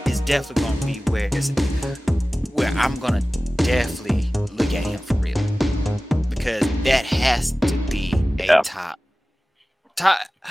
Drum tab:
HH |xxxxxxxxxxxxxxxx|xxxxxxxxxxxxxxxx|xxxxxxxxxxxxxxxx|xxxxxxxxxxxxxxxx|
SD |----o-----o-o---|----o-------o---|----o-----o-o---|----o-------o---|
FT |----------------|----------------|----------------|----------------|
BD |o---o---o---o---|o---o---o---o---|o---o---o---o---|o---o---o---o---|

HH |----------------|
SD |----------------|
FT |o---------------|
BD |o---------------|